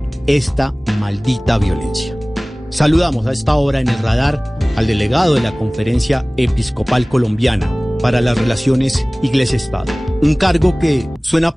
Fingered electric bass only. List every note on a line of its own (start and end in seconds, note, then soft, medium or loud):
0.00 0.44 B1 loud
0.48 0.83 C2 medium
1.47 1.61 A#1 medium
1.62 2.92 A1 loud
2.95 3.10 B1 loud
3.13 3.46 A2 loud
3.48 3.83 A1 medium
3.87 4.21 A2 loud
4.25 4.59 A1 medium
4.62 5.92 D2 loud
5.95 6.44 B1 medium
6.48 6.83 C2 medium
7.47 7.60 A#1 medium
7.62 8.92 A1 loud
8.95 9.10 B1 loud
9.50 10.05 A1 medium
10.62 11.16 D2 loud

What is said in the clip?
esta maldita violencia. Saludamos a esta hora en el radar al delegado de la Conferencia Episcopal Colombiana para las Relaciones Iglesia-Estado. Un cargo que suena